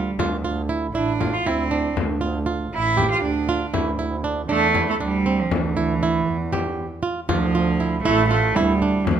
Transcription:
Already playing: double bass D2, nylon-string guitar F4
0.19 double bass D2, nylon-string guitar F4, frame drum
0.44 nylon-string guitar F4, frame drum
0.69 nylon-string guitar E4
0.95 double bass A1, cello D4, nylon-string guitar E4
1.21 nylon-string guitar F4, frame drum
1.33 cello F4
1.45 double bass D2, cello C4, nylon-string guitar E4
1.71 nylon-string guitar D4
1.97 double bass D2, frame drum
2.21 nylon-string guitar F4, frame drum
2.46 nylon-string guitar F4
2.73 double bass A1, cello E4
2.97 nylon-string guitar G4, frame drum
3.11 cello F4
3.23 double bass D2, cello D4
3.49 nylon-string guitar F4
3.74 double bass D2, nylon-string guitar E4, frame drum
3.99 nylon-string guitar E4, frame drum
4.24 nylon-string guitar D4
4.49 double bass E2, cello A3, nylon-string guitar D4
4.74 nylon-string guitar E4, frame drum
4.89 cello A3
5.00 double bass D2, cello G3, nylon-string guitar D4
5.26 nylon-string guitar C4
5.41 cello F3
5.51 double bass D2, cello E3, frame drum
5.77 nylon-string guitar E4, frame drum
6.03 nylon-string guitar E4
6.27 double bass E2, frame drum
6.53 nylon-string guitar G4, frame drum
7.03 nylon-string guitar F4
7.29 double bass D2, cello F3, nylon-string guitar F4, frame drum
7.55 nylon-string guitar F4
7.80 nylon-string guitar E4
8.04 double bass A1, cello A3, nylon-string guitar E4, frame drum
8.29 cello A3, nylon-string guitar F4
8.55 double bass D2, cello G3, nylon-string guitar E4, frame drum
8.81 nylon-string guitar D4, frame drum
9.07 double bass D2, cello F3, frame drum

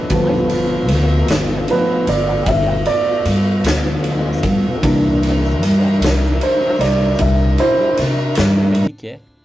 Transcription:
Already playing: upright piano D4 B4
0.09 upright bass G1, upright piano F3 A3 B3, tonewheel organ A3 B3 F4, kick, ride
0.49 ride
0.88 upright bass D2, ride
1.28 upright bass G1, snare, ride
1.68 upright piano F3 A3 B3 B4, ride
2.07 upright bass G1, upright piano D5, ride
2.46 upright bass G1, upright piano E5, kick, ride
2.86 upright piano D5, ride
3.25 upright bass G2, ride
3.64 upright bass D2, snare, ride
4.04 ride
4.43 upright bass G2, kick, ride
4.82 upright bass C2, upright piano E3 A#3 D4, tonewheel organ D4 E4 A#4, kick, ride
5.23 ride
5.62 upright bass G2, ride
6.00 upright bass C2, ride
6.04 snare
6.41 upright piano C5, ride
6.79 upright bass C2, upright piano D5, ride
6.83 snare
7.19 upright bass C2, upright piano E5, kick, ride
7.58 upright piano E4 C5, ride
7.97 upright bass C3, ride
8.35 upright bass G2, snare, ride
8.75 ride

